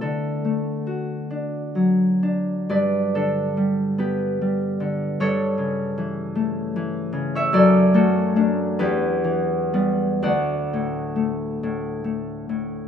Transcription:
<<
  \new Staff \with { instrumentName = "Harp" } { \time 6/8 \key g \major \tempo 4. = 47 a'2. | <b' d''>8 <d' a'>4 <g' b'>4. | <a' cis''>2~ <a' cis''>8. <cis'' e''>16 | <a' d''>8 <fis' a'>4 <g' b'>4. |
<d'' fis''>2. | }
  \new Staff \with { instrumentName = "Harp" } { \clef bass \time 6/8 \key g \major <d a>8 a8 fis'8 d'8 fis8 d'8 | g,8 d8 g8 b8 g8 d8 | g,8 cis8 e8 a8 e8 cis8 | fis,8 a8 <a d'>8 e,8 e8 <g b>8 |
d,8 a,8 a8 a,8 a8 a,8 | }
>>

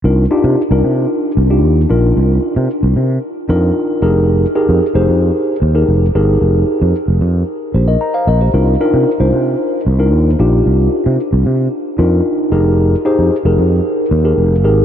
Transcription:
<<
  \new Staff \with { instrumentName = "Tine electric piano" } { \time 4/4 \key c \minor \tempo 4 = 113 << { r1 | r1 | r1 | r2 r8 <g' c''>16 <bes' ees''>16 bes''16 <c'' f''>16 <bes' ees''>16 <g' c''>16~ |
<g' c''>16 r2. r8. | r1 | r1 | } \\ { <d' ees' f' bes'>8 <d' ees' f' g'>8 r16 <d' ees' f' bes'>4~ <d' ees' f' bes'>16 r16 <d' ees' f' g'>8 r16 <d' ees' f' bes'>8~ | <d' ees' f' bes'>4 r4. <d' ees' f' bes'>4 <ees' g' aes' bes'>8~ | <ees' g' aes' bes'>16 r16 <ees' g' aes' bes'>8 r16 <ees' g' aes' c''>4~ <ees' g' aes' c''>16 r16 <ees' g' aes' bes'>8 r16 <ees' g' aes' bes'>8~ | <ees' g' aes' bes'>4 r2. |
<d' ees' f' bes'>8 <d' ees' f' bes'>8 r16 <d' ees' f' c''>4~ <d' ees' f' c''>16 r16 <d' ees' f' bes'>8 r16 <d' ees' f' g'>8~ | <d' ees' f' g'>4 r4. <d' ees' f' bes'>4 <ees' g' aes' bes'>8~ | <ees' g' aes' bes'>16 r16 <ees' g' aes' c''>8 r16 <ees' g' aes' bes'>4~ <ees' g' aes' bes'>16 r16 <ees' g' aes' bes'>8 r16 <ees' g' aes' bes'>8 | } >> }
  \new Staff \with { instrumentName = "Fretless electric bass" } { \clef bass \time 4/4 \key c \minor c,8 r16 c16 r16 c,16 c8 r8 c,8 ees,8 bes,,8 | c,8 r16 c16 r16 c,16 c8 r8 f,8 r8 f,,8~ | f,,8 r16 f,16 r16 f,,16 f,8 r8 ees,8 f,,8 g,,8 | f,,8 r16 f,16 r16 f,,16 f,8 r8 bes,,8 r8 bes,,8 |
c,8 r16 c16 r16 c,16 c8 r8 c,8 ees,8 bes,,8 | c,8 r16 c16 r16 c,16 c8 r8 f,8 r8 f,,8~ | f,,8 r16 f,16 r16 f,,16 f,8 r8 ees,8 f,,8 aes,,8 | }
>>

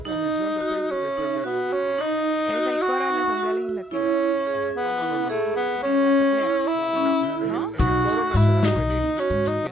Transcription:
<<
  \new Staff \with { instrumentName = "Vibraphone" } { \time 7/8 \key b \mixolydian \tempo 4 = 108 dis'4 fis'4 dis'8 fis'4 | dis'4 fis'4 dis'8 fis'4 | e'4 gis'4 e'8 gis'4 | cis'4 e'4 cis'8 e'4 |
dis'4 fis'4 dis'8 fis'4 | }
  \new Staff \with { instrumentName = "Tenor saxophone" } { \time 7/8 \key b \mixolydian dis'4. cis'4 b8 cis'8 | dis'4. fis'4. r8 | cis'4. b4 a8 b8 | cis'4. e'4. r8 |
fis'4 e'8 dis'4 cis'8 dis'8 | }
  \new Staff \with { instrumentName = "Upright bass" } { \clef bass \time 7/8 \key b \mixolydian r2. r8 | r2. r8 | r2. r8 | r2. r8 |
b,,8 r8 gis,8. b,,8 r8 gis,8 r16 | }
  \new DrumStaff \with { instrumentName = "Drums" } \drummode { \time 7/8 r4. r4 r4 | r4. r4 r4 | r4. r4 r4 | r4. r4 r4 |
<hh bd>8 hh8 hh8 <hh sn>8 hh8 hh8 hh8 | }
>>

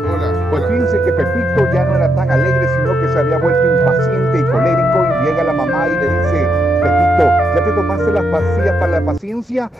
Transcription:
<<
  \new Staff \with { instrumentName = "Clarinet" } { \time 4/4 \key bes \lydian \tempo 4 = 53 a'8 b'8 c''8 d''8 c''8 a'8 b'8 a'8 | e''8 d''8 c''8 d''8 f''8 d''8 bes'8 c''8 | }
  \new Staff \with { instrumentName = "Harp" } { \time 4/4 \key bes \lydian \tuplet 3/2 { <f, f a'>8 g'8 e'8 f8 c8 e'8 c8 g'8 e'8 f8 c8 e'8 } | \tuplet 3/2 { bes,,8 f'8 d'8 f8 f,8 d'8 f,8 f'8 d'8 f8 f,8 d'8 } | }
>>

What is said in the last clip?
Hola. Pues hola. fíjense que Pepito ya no era tan alegre, sino que se había vuelto impaciente y colérico y llega la mamá y le dice, Pepito, ¿ya te tomaste las pastillas para la paciencia?